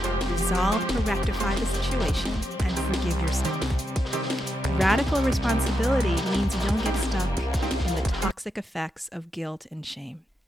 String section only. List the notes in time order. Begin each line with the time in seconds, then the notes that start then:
Already playing: F3 C4 G4
2.60 C3 G3
5.32 A#3
8.05 F3 C4 G4